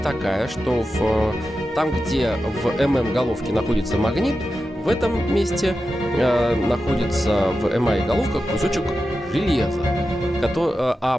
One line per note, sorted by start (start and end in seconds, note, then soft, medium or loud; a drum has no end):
0.00 2.01 F#3 medium
0.00 2.01 D#4 medium
0.00 0.69 F#4 medium
0.06 0.13 D#2 soft
0.06 0.12 F#3 soft
0.06 0.14 A#4 soft
0.06 0.11 D#5 soft
0.19 0.25 D#2 medium
0.19 0.25 F#3 medium
0.19 0.25 A#4 medium
0.19 0.24 D#5 medium
0.44 0.50 D#2 soft
0.44 0.50 F#3 soft
0.44 0.51 A#4 soft
0.44 0.50 D#5 soft
0.56 0.62 D#2 medium
0.56 0.61 F#3 medium
0.56 0.63 A#4 medium
0.56 0.62 D#5 medium
0.56 taiko medium
0.69 0.75 D#2 soft
0.69 0.74 F#3 soft
0.69 1.19 G#4 medium
0.69 0.76 A#4 soft
0.69 0.75 D#5 soft
0.94 1.00 D#2 medium
0.94 0.99 F#3 medium
0.94 1.00 A#4 medium
0.94 0.99 D#5 medium
0.94 taiko medium
1.06 1.12 D#2 soft
1.06 1.11 F#3 medium
1.06 1.11 A#4 soft
1.06 1.12 D#5 soft
1.18 1.24 D#2 medium
1.18 1.23 F#3 medium
1.18 1.44 F#4 medium
1.18 1.25 A#4 medium
1.18 1.24 D#5 medium
1.18 taiko medium
1.31 1.37 D#2 soft
1.31 1.36 F#3 soft
1.31 1.36 A#4 soft
1.31 1.37 D#5 medium
1.43 1.49 D#2 soft
1.43 1.48 F#3 soft
1.43 1.48 A#4 soft
1.43 2.18 A#4 medium
1.43 1.48 D#5 soft
1.56 1.61 D#2 medium
1.56 1.61 F#3 medium
1.56 1.61 A#4 medium
1.56 1.61 D#5 medium
1.92 1.98 D#2 medium
1.92 1.98 F#3 medium
1.92 1.99 A#4 medium
1.92 1.98 D#5 medium
1.92 taiko medium
2.05 2.10 D#2 soft
2.05 2.10 F#3 medium
2.05 2.11 A#4 soft
2.05 2.10 D#5 medium
2.17 2.23 D#2 medium
2.17 2.22 F#3 medium
2.17 5.11 F#3 medium
2.17 5.11 D#4 medium
2.17 2.90 G#4 medium
2.17 2.24 A#4 medium
2.17 2.24 D#5 medium
2.17 taiko medium
2.30 2.35 D#2 soft
2.30 2.35 F#3 soft
2.30 2.37 A#4 soft
2.30 2.36 D#5 soft
2.54 2.61 D#2 medium
2.54 2.59 F#3 medium
2.54 2.61 A#4 medium
2.54 2.60 D#5 medium
2.67 2.73 D#2 medium
2.67 2.72 F#3 soft
2.67 2.74 A#4 soft
2.67 2.72 D#5 soft
2.80 2.85 D#2 soft
2.80 2.85 F#3 soft
2.80 2.87 A#4 soft
2.80 2.85 D#5 soft
2.92 2.98 D#2 medium
2.92 2.97 F#3 medium
2.92 3.17 F#4 medium
2.92 3.00 A#4 medium
2.92 2.97 D#5 medium
2.92 taiko medium
3.04 3.09 D#2 soft
3.04 3.09 F#3 soft
3.04 3.12 A#4 soft
3.04 3.10 D#5 soft
3.16 3.22 D#2 medium
3.16 3.21 F#3 medium
3.16 3.67 F4 medium
3.16 3.24 A#4 medium
3.16 3.22 D#5 medium
3.41 3.46 D#2 soft
3.41 3.47 F#3 soft
3.41 3.49 A#4 soft
3.41 3.47 D#5 soft
3.53 3.58 D#2 medium
3.53 3.59 F#3 medium
3.53 3.59 D#5 medium
3.53 taiko medium
3.57 3.62 A#4 medium
3.65 3.71 D#2 soft
3.65 3.71 F#3 soft
3.65 4.88 D#4 medium
3.65 3.73 A#4 medium
3.65 3.71 D#5 soft
3.90 3.96 D#2 medium
3.90 3.96 F#3 medium
3.90 3.98 A#4 medium
3.90 3.96 D#5 medium
3.90 taiko medium
4.02 4.08 D#2 medium
4.02 4.07 F#3 soft
4.02 4.08 D#5 soft
4.07 4.11 A#4 soft
4.14 4.20 D#2 medium
4.14 4.20 F#3 medium
4.14 4.21 D#5 medium
4.14 taiko medium
4.19 4.23 A#4 medium
4.26 4.33 D#2 soft
4.26 4.32 F#3 medium
4.26 4.35 A#4 soft
4.26 4.34 D#5 medium
4.40 4.45 D#2 soft
4.40 4.45 F#3 soft
4.40 4.47 A#4 medium
4.40 4.45 D#5 medium
4.51 4.58 D#2 medium
4.51 4.57 F#3 medium
4.51 4.59 A#4 medium
4.51 4.57 D#5 medium
4.87 4.95 D#2 medium
4.87 4.93 F#3 medium
4.87 4.93 D#5 medium
4.87 taiko medium
4.92 4.97 A#4 medium
5.00 5.07 D#2 medium
5.00 5.06 F#3 medium
5.00 5.08 A#4 medium
5.00 5.07 D#5 medium
5.13 5.20 C#2 medium
5.13 5.18 F3 medium
5.13 8.07 F3 medium
5.13 8.07 F4 medium
5.13 5.85 F4 medium
5.13 5.19 F5 medium
5.13 taiko medium
5.17 5.22 C#5 medium
5.25 5.32 C#2 medium
5.25 5.30 F3 soft
5.25 5.32 F5 soft
5.29 5.34 C#5 soft
5.50 5.57 C#2 medium
5.50 5.55 F3 medium
5.50 5.58 C#5 medium
5.50 5.55 F5 medium
5.62 5.69 C#2 medium
5.62 5.67 F3 soft
5.62 5.69 C#5 medium
5.62 5.69 F5 medium
5.75 5.81 C#2 soft
5.75 5.81 F3 soft
5.75 5.82 C#5 soft
5.75 5.80 F5 medium
5.87 5.93 C#2 medium
5.87 5.94 F3 medium
5.87 6.63 A#4 medium
5.87 5.95 C#5 medium
5.87 5.93 F5 medium
5.87 taiko medium
6.00 6.06 C#2 soft
6.00 6.06 F3 soft
6.00 6.07 C#5 soft
6.00 6.05 F5 soft
6.12 6.18 C#2 medium
6.12 6.17 F3 medium
6.12 6.20 C#5 medium
6.12 6.17 F5 medium
6.37 6.43 C#2 medium
6.37 6.42 F3 medium
6.37 6.44 C#5 medium
6.37 6.42 F5 soft
6.48 6.55 C#2 medium
6.48 6.55 F3 medium
6.48 6.57 C#5 medium
6.48 6.54 F5 medium
6.48 taiko medium
6.61 6.67 C#2 medium
6.61 6.68 F3 medium
6.61 8.10 G#4 medium
6.61 6.68 C#5 soft
6.61 6.66 F5 soft
6.87 6.92 C#2 medium
6.87 6.93 F3 medium
6.87 6.93 C#5 medium
6.87 6.92 F5 medium
6.87 taiko medium
7.00 7.05 C#2 medium
7.00 7.05 F3 soft
7.00 7.05 C#5 soft
7.00 7.05 F5 medium
7.12 7.17 C#2 medium
7.12 7.17 F3 medium
7.12 7.18 C#5 medium
7.12 7.17 F5 medium
7.12 taiko medium
7.24 7.29 C#2 medium
7.24 7.29 F3 medium
7.24 7.31 C#5 soft
7.24 7.29 F5 medium
7.36 7.41 C#2 medium
7.36 7.43 F3 soft
7.36 7.43 C#5 medium
7.36 7.42 F5 soft
7.49 7.54 C#2 medium
7.49 7.55 F3 medium
7.49 7.54 C#5 medium
7.49 7.54 F5 medium
7.85 7.90 C#2 medium
7.85 7.91 F3 medium
7.85 7.91 C#5 medium
7.85 7.91 F5 medium
7.85 taiko medium
7.98 8.03 C#2 medium
7.98 8.03 F3 medium
7.98 8.04 C#5 medium
7.98 8.04 F5 medium
8.10 8.15 C#2 medium
8.10 8.16 F3 medium
8.10 10.78 F3 medium
8.10 10.78 F4 medium
8.10 8.84 G#4 medium
8.10 8.16 C#5 medium
8.10 8.16 F5 medium
8.10 taiko medium
8.22 8.28 C#2 medium
8.22 8.28 F3 medium
8.22 8.28 C#5 medium
8.22 8.27 F5 medium
8.47 8.53 C#2 medium
8.47 8.53 F3 medium
8.47 8.53 C#5 medium
8.47 8.53 F5 medium
8.60 8.65 C#2 medium
8.60 8.66 F3 medium
8.60 8.65 C#5 medium
8.60 8.66 F5 medium
8.72 8.77 C#2 soft
8.72 8.78 F3 soft
8.72 8.77 C#5 soft
8.72 8.78 F5 soft
8.84 8.90 C#2 medium
8.84 8.90 F3 medium
8.84 9.58 G4 medium
8.84 8.90 C#5 medium
8.84 8.91 F5 medium
8.84 taiko medium
8.96 9.02 C#2 medium
8.96 9.02 F3 medium
8.96 9.01 C#5 soft
8.96 9.03 F5 medium
9.09 9.14 C#2 medium
9.09 9.14 F3 medium
9.09 9.14 C#5 medium
9.09 9.15 F5 medium
9.34 9.40 C#2 medium
9.34 9.40 F3 soft
9.34 9.39 C#5 medium
9.34 9.39 F5 soft
9.46 9.52 C#2 medium
9.46 9.52 F3 medium
9.46 9.51 C#5 medium
9.46 9.51 F5 medium
9.46 taiko medium
9.58 9.64 C#2 medium
9.58 9.65 F3 soft
9.58 10.78 F4 medium
9.58 9.65 C#5 medium
9.58 9.64 F5 medium
9.83 9.88 C#2 medium
9.83 9.90 F3 medium
9.83 9.89 C#5 medium
9.83 9.88 F5 medium
9.83 taiko medium
9.95 10.00 C#2 medium
9.95 10.02 F3 medium
9.95 10.02 C#5 medium
9.95 10.00 F5 medium
10.08 10.13 C#2 medium
10.08 10.14 F3 medium
10.08 10.14 C#5 medium
10.08 10.13 F5 medium
10.08 taiko medium
10.20 10.26 C#2 medium
10.20 10.28 F3 medium
10.20 10.27 C#5 soft
10.20 10.26 F5 medium
10.33 10.38 C#2 medium
10.33 10.41 F3 medium
10.33 10.39 C#5 medium
10.33 10.38 F5 medium
10.45 10.50 C#2 medium
10.45 10.52 F3 medium
10.45 10.51 C#5 medium
10.45 10.51 F5 medium